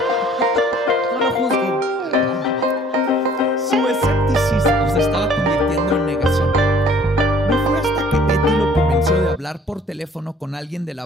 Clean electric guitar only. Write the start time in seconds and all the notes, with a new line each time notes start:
Already playing: C5
0.58 D5
0.90 C5
1.21 A#4
1.53 G4
3.73 A#4
4.36 D5
4.68 F5
4.99 D#5
5.30 D5
6.26 C5
6.58 D5
6.90 A#4
7.20 D5
7.52 C5
7.84 A#4
8.47 A#4